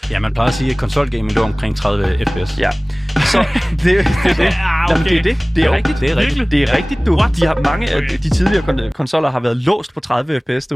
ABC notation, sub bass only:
X:1
M:4/4
L:1/16
Q:"Swing 16ths" 1/4=134
K:C
V:1 name="Sub bass" clef=bass
G,,,16 | G,,,2 C,, G,,,12- G,,, | A,,,16 | A,,,2 D,, A,,,8- A,,, E,,,2 D,,2 |
G,,,16 |]